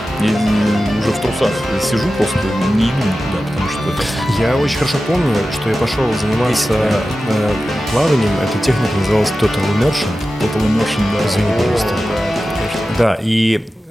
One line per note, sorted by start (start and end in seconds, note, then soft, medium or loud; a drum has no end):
0.06 0.24 D2 medium
0.06 0.25 F2 medium
0.06 0.25 C3 medium
0.06 0.26 F3 loud
0.06 kick loud
0.06 crash medium
0.26 0.44 F1 medium
0.26 0.44 F2 medium
0.26 0.45 C3 medium
0.26 0.46 F3 medium
0.26 snare loud
0.35 0.47 F5 loud
0.46 0.79 F1 loud
0.46 0.65 F2 loud
0.46 0.65 C3 loud
0.46 0.65 F3 loud
0.46 0.59 D5 loud
0.46 kick loud
0.46 crash medium
0.62 0.73 C5 loud
0.66 0.84 F2 medium
0.66 0.84 C3 medium
0.66 0.86 F3 loud
0.66 snare loud
0.75 0.86 F5 loud
0.85 1.19 D2 medium
0.85 1.03 F2 medium
0.85 1.03 C3 medium
0.85 1.07 F3 loud
0.85 1.00 D5 loud
0.85 kick loud
0.85 crash medium
1.03 1.13 C5 loud
1.03 snare loud
1.07 1.24 F2 medium
1.07 1.24 C3 medium
1.07 1.26 F3 loud
1.14 1.27 F5 loud
1.24 1.41 F1 loud
1.24 1.43 F2 medium
1.24 1.43 C3 loud
1.24 1.44 F3 loud
1.24 1.39 D5 medium
1.24 kick loud
1.24 crash medium
1.43 1.61 D2 medium
1.43 1.62 F2 medium
1.43 1.62 C3 loud
1.43 1.53 C5 loud
1.43 snare loud
1.47 1.64 F3 medium
1.55 2.67 C5 loud
1.63 1.80 C2 medium
1.63 1.82 C3 loud
1.63 1.82 G3 loud
1.63 1.83 C4 loud
1.63 kick loud
1.63 crash medium
1.83 2.01 C2 medium
1.83 2.02 C3 medium
1.83 2.02 G3 medium
1.83 2.04 C4 medium
1.83 snare loud
2.03 2.36 C2 medium
2.03 2.21 C3 medium
2.03 2.21 G3 loud
2.03 2.23 C4 medium
2.03 kick loud
2.03 crash medium
2.22 2.40 C3 loud
2.22 2.41 G3 loud
2.22 2.42 C4 loud
2.22 snare loud
2.42 2.59 G2 medium
2.42 2.60 C3 medium
2.42 2.59 G3 medium
2.42 2.62 C4 loud
2.42 kick loud
2.42 crash medium
2.61 2.79 C2 loud
2.61 2.79 C3 medium
2.61 2.79 G3 medium
2.61 2.82 C4 loud
2.61 snare loud
2.80 2.98 G1 medium
2.80 2.99 C3 medium
2.80 2.99 G3 loud
2.80 2.99 C4 medium
2.80 kick loud
2.80 crash medium
2.99 3.18 D2 medium
2.99 3.18 D3 loud
2.99 3.18 F#3 loud
2.99 3.18 A3 loud
2.99 3.20 D4 loud
2.99 3.19 D4 loud
2.99 snare loud
3.19 3.36 C2 medium
3.19 3.38 D3 loud
3.19 3.39 F#3 loud
3.19 3.39 A3 loud
3.19 3.39 D4 medium
3.19 3.39 D4 loud
3.19 kick loud
3.19 snare medium
3.39 3.56 D2 medium
3.39 3.56 D3 medium
3.39 3.57 F#3 medium
3.39 3.57 A3 medium
3.39 3.58 A3 medium
3.39 3.58 D4 loud
3.57 3.91 D2 medium
3.57 3.77 D3 loud
3.57 3.77 F#3 loud
3.57 3.78 A3 loud
3.57 3.77 D4 loud
3.57 kick loud
3.57 high tom medium
3.61 3.98 D6 loud
3.78 3.96 D3 medium
3.78 3.95 F#3 medium
3.78 3.96 A3 medium
3.78 3.96 A3 loud
3.78 3.97 D4 medium
3.96 4.30 C2 medium
3.96 4.15 D3 medium
3.96 4.15 F#3 medium
3.96 4.15 A3 medium
3.96 4.15 D4 loud
3.96 kick loud
3.96 mid tom loud
4.16 4.35 D3 medium
4.16 4.35 F#3 medium
4.16 4.35 A3 medium
4.16 4.35 A3 loud
4.16 4.36 D4 loud
4.16 4.38 B5 loud
4.16 mid tom medium
4.35 4.53 D2 loud
4.35 4.55 D3 medium
4.35 4.55 F#3 loud
4.35 4.56 A3 loud
4.35 4.55 D4 loud
4.35 4.56 D4 loud
4.35 kick loud
4.35 floor tom loud
4.40 4.58 E5 loud
4.55 4.73 D2 medium
4.55 4.74 D3 medium
4.55 4.74 F#3 medium
4.55 4.75 A3 medium
4.55 4.75 D4 loud
4.55 floor tom loud
4.59 4.77 D5 loud
4.74 5.02 D2 medium
4.74 5.14 D3 medium
4.74 5.14 A3 loud
4.74 5.15 D4 loud
4.74 5.14 F#4 loud
4.74 kick loud
4.74 crash loud
4.94 snare loud
5.14 5.28 D2 loud
5.14 5.33 D3 medium
5.14 5.33 A3 loud
5.14 5.34 D4 loud
5.14 5.34 F#4 medium
5.14 kick loud
5.14 ride medium
5.33 5.49 D2 medium
5.33 5.53 D3 medium
5.33 5.54 A3 medium
5.33 5.54 D4 loud
5.33 5.55 F#4 loud
5.33 snare loud
5.44 kick medium
5.53 5.67 D2 medium
5.53 5.91 D3 loud
5.53 5.92 A3 medium
5.53 5.92 D4 loud
5.53 5.92 F#4 loud
5.53 kick loud
5.53 ride medium
5.73 5.87 D2 medium
5.73 snare loud
5.92 6.06 D2 loud
5.92 6.10 D3 medium
5.92 6.11 A3 medium
5.92 6.11 D4 loud
5.92 6.11 F#4 medium
5.92 kick loud
5.92 ride medium
6.11 6.26 D2 medium
6.11 6.30 D3 loud
6.11 6.31 A3 medium
6.11 6.31 D4 medium
6.11 6.31 F#4 loud
6.11 snare loud
6.15 6.31 D3 medium
6.22 kick loud
6.31 6.45 D2 medium
6.31 6.70 D3 medium
6.31 6.70 A3 loud
6.31 6.71 D4 loud
6.31 6.70 F#4 loud
6.31 kick loud
6.31 ride medium
6.51 6.65 D2 medium
6.51 snare loud
6.71 6.85 D2 loud
6.71 6.90 D3 loud
6.71 6.91 A3 loud
6.71 6.91 D4 loud
6.71 6.91 F#4 loud
6.71 kick loud
6.71 ride medium
6.91 7.04 D2 medium
6.91 7.09 D3 medium
6.91 7.10 A3 loud
6.91 7.10 D4 loud
6.91 7.10 F#4 loud
6.91 snare loud
7.00 kick medium
7.10 7.36 C3 medium
7.10 7.47 D3 loud
7.10 7.47 A3 loud
7.10 7.47 D4 loud
7.10 7.47 F#4 loud
7.10 kick loud
7.10 ride medium
7.31 snare loud
7.48 7.62 D2 loud
7.48 7.67 D3 medium
7.48 7.67 A3 loud
7.48 7.68 D4 medium
7.48 7.68 F#4 loud
7.48 kick loud
7.48 snare medium
7.68 7.81 D2 medium
7.68 7.86 D3 medium
7.68 7.87 A3 medium
7.68 7.78 C4 medium
7.68 7.87 D4 loud
7.68 7.87 F#4 medium
7.68 7.78 C5 medium
7.68 snare loud
7.77 8.09 D4 medium
7.77 8.05 D5 medium
7.87 8.03 D2 medium
7.87 9.42 D3 loud
7.87 9.43 A3 medium
7.87 9.43 D4 medium
7.87 9.43 F#4 loud
7.87 9.45 A4 medium
7.87 kick loud
7.87 crash loud
7.87 crash medium
8.07 8.22 D2 medium
8.07 8.62 E3 medium
8.07 8.69 E4 loud
8.07 snare loud
8.27 8.42 D2 loud
8.27 kick loud
8.27 crash medium
8.46 8.61 G2 medium
8.46 snare loud
8.66 8.81 D3 loud
8.66 8.93 F#3 loud
8.66 8.97 F#4 loud
8.66 kick loud
8.66 crash medium
8.85 9.00 D2 loud
8.85 9.02 D3 medium
8.85 9.04 A3 loud
8.85 9.04 D4 loud
8.85 snare loud
8.94 9.22 E3 medium
8.94 9.24 E4 loud
9.03 9.19 D2 medium
9.03 9.41 D3 medium
9.03 9.43 A3 medium
9.03 9.43 D4 medium
9.03 kick loud
9.03 crash medium
9.24 9.39 D2 medium
9.24 9.43 F#3 medium
9.24 snare loud
9.29 9.47 F#4 loud
9.43 9.59 D2 medium
9.43 10.98 D3 loud
9.43 11.00 A3 loud
9.43 10.99 D4 loud
9.43 10.99 F#4 medium
9.43 11.01 A4 loud
9.43 9.99 D5 medium
9.43 kick loud
9.43 crash medium
9.48 10.01 D4 loud
9.63 9.77 D2 medium
9.63 snare loud
9.81 9.97 D2 medium
9.81 kick loud
9.81 crash medium
10.01 10.16 G2 medium
10.01 snare loud
10.20 10.36 D3 loud
10.20 kick loud
10.20 crash medium
10.40 10.55 D2 loud
10.40 10.59 D3 medium
10.40 10.61 A3 medium
10.40 10.59 D4 loud
10.40 snare loud
10.60 10.75 D2 loud
10.60 10.98 D3 medium
10.60 11.00 A3 medium
10.60 11.00 D4 medium
10.60 kick loud
10.60 crash medium
10.79 10.95 D2 medium
10.79 10.90 C5 medium
10.79 snare loud
10.83 10.92 C4 medium
10.91 11.21 D4 loud
10.91 11.18 D5 medium
10.99 11.14 A1 medium
10.99 12.54 A2 loud
10.99 12.54 E3 loud
10.99 12.57 A3 loud
10.99 12.55 C4 loud
10.99 12.55 E4 loud
10.99 12.59 A4 loud
10.99 kick loud
10.99 crash medium
11.19 11.34 A1 medium
11.19 11.74 E3 medium
11.19 11.80 E4 loud
11.19 snare loud
11.38 11.53 A1 medium
11.38 kick loud
11.38 crash medium
11.59 11.74 D2 loud
11.59 snare loud
11.78 11.92 A2 loud
11.78 12.06 F#3 medium
11.78 12.09 F#4 loud
11.78 kick loud
11.78 crash medium
11.97 12.12 A1 loud
11.97 12.14 A2 medium
11.97 12.16 E3 medium
11.97 12.18 A3 medium
11.97 snare loud
12.10 12.36 E3 medium
12.10 12.39 E4 loud
12.15 12.31 A1 loud
12.15 12.53 A2 medium
12.15 12.55 E3 medium
12.15 12.57 A3 medium
12.15 kick loud
12.15 crash medium
12.36 12.52 A1 medium
12.36 12.56 F#3 medium
12.36 12.58 F#4 medium
12.36 snare loud
12.55 12.70 A1 medium
12.55 13.03 A2 medium
12.55 13.03 E3 medium
12.55 13.03 E3 loud
12.55 13.03 A3 loud
12.55 13.03 C4 loud
12.55 13.03 E4 medium
12.55 13.03 E4 loud
12.55 13.03 A4 loud
12.55 kick loud
12.55 crash medium
12.74 12.90 A1 medium
12.74 snare loud
12.94 13.03 A1 medium
12.94 kick loud
12.94 crash medium